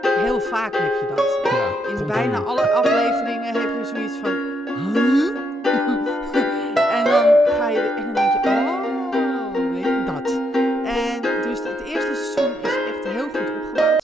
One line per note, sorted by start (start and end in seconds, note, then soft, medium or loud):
0.03 0.45 F4 medium
0.03 0.44 G4 medium
0.03 0.45 G#4 medium
0.03 0.43 C5 loud
0.45 0.73 F4 soft
0.45 0.73 G#4 soft
0.45 0.73 C5 medium
0.73 1.15 F4 medium
0.73 1.15 G4 medium
0.73 1.15 G#4 medium
0.73 1.16 C5 medium
1.16 1.43 F4 soft
1.16 1.43 G#4 soft
1.16 1.45 C#5 medium
1.43 1.85 F4 medium
1.43 1.84 G4 soft
1.43 1.84 G#4 medium
1.43 1.83 C5 medium
1.43 2.10 C5 medium
1.84 2.13 F4 soft
1.84 2.13 G#4 soft
1.84 2.13 C5 medium
2.13 2.55 F4 medium
2.13 2.55 G4 medium
2.13 2.55 G#4 medium
2.13 2.54 C5 medium
2.55 2.83 F4 soft
2.55 2.84 G#4 soft
2.55 2.83 C5 soft
2.55 2.85 D#5 medium
2.83 3.25 C#4 medium
2.83 3.25 F4 medium
2.83 3.25 A#4 medium
2.83 3.24 C#5 medium
2.83 3.60 F5 loud
3.25 3.54 C#4 soft
3.25 3.54 F4 soft
3.25 3.54 C#5 medium
3.54 3.96 C#4 medium
3.54 3.95 F4 medium
3.54 3.95 A#4 medium
3.54 3.94 C#5 medium
3.60 3.92 D#5 loud
3.95 4.24 C#4 medium
3.95 4.24 F4 soft
3.95 4.23 C#5 medium
4.25 4.66 C#4 medium
4.25 4.66 F4 medium
4.25 4.65 A#4 medium
4.25 4.66 C#5 medium
4.67 4.94 C#4 soft
4.67 4.94 F4 medium
4.67 4.94 C#5 medium
4.95 5.36 C#4 medium
4.95 5.36 F4 medium
4.95 5.35 A#4 medium
4.95 5.34 C#5 medium
5.35 5.64 C#4 soft
5.35 5.64 F4 medium
5.35 5.64 C#5 medium
5.64 6.06 D4 medium
5.64 6.06 F4 medium
5.64 6.05 G4 medium
5.64 6.05 B4 loud
6.06 6.33 D4 soft
6.06 6.34 F4 medium
6.06 6.34 B4 medium
6.34 6.75 D4 medium
6.34 6.76 F4 medium
6.34 6.75 G4 medium
6.34 6.74 B4 medium
6.76 7.03 D4 soft
6.76 7.04 F4 soft
6.76 7.04 B4 medium
6.76 7.05 E5 loud
7.04 7.45 D4 medium
7.04 7.46 F4 medium
7.04 7.45 G4 soft
7.04 7.45 B4 medium
7.04 7.54 D5 medium
7.46 7.74 D4 soft
7.46 7.74 F4 soft
7.46 7.74 B4 medium
7.54 7.70 C5 medium
7.75 8.16 D4 medium
7.75 8.15 F4 medium
7.75 8.16 G4 medium
7.75 8.14 B4 medium
8.15 8.43 D4 soft
8.15 8.42 F4 soft
8.15 8.43 B4 soft
8.15 8.45 G5 medium
8.43 8.85 C4 medium
8.43 8.84 F4 medium
8.43 8.85 G4 medium
8.43 8.82 A#4 medium
8.43 9.52 F5 medium
8.83 9.12 C4 soft
8.83 9.12 F4 soft
8.83 9.13 A#4 soft
9.12 9.55 C4 medium
9.12 9.55 F4 medium
9.12 9.54 G4 medium
9.12 9.53 A#4 medium
9.54 9.83 C4 soft
9.54 9.83 F4 medium
9.54 9.83 A#4 medium
9.83 10.25 C4 medium
9.83 10.25 F4 medium
9.83 10.25 G4 medium
9.83 10.24 A#4 medium
10.25 10.53 C4 soft
10.25 10.53 F4 soft
10.25 10.53 A#4 medium
10.54 10.95 C4 medium
10.54 10.95 F4 medium
10.54 10.95 G4 medium
10.54 10.94 A#4 medium
10.95 11.23 C4 soft
10.95 11.23 F4 soft
10.95 11.24 A#4 medium
11.23 11.65 D#4 medium
11.23 11.65 F4 medium
11.23 11.65 G#4 medium
11.23 11.64 C5 medium
11.65 11.94 D#4 soft
11.65 11.94 F4 soft
11.65 11.94 C5 soft
11.95 12.36 D#4 medium
11.95 12.36 F4 medium
11.95 12.36 G#4 medium
11.95 12.36 C5 medium
12.37 12.63 D#4 soft
12.37 12.63 F4 soft
12.37 12.45 C#5 loud
12.63 13.05 D#4 medium
12.63 13.06 F4 medium
12.63 13.05 G#4 medium
12.63 13.14 C5 medium
12.63 13.04 C5 medium
13.05 13.33 D#4 soft
13.05 13.34 F4 soft
13.05 13.34 C5 medium
13.14 13.30 A#4 medium
13.34 13.76 D#4 medium
13.34 13.75 F4 medium
13.34 13.75 G#4 medium
13.34 13.74 C5 medium
13.75 14.00 D#4 soft
13.75 14.00 F4 soft
13.75 14.00 C5 soft
13.75 14.00 D#5 medium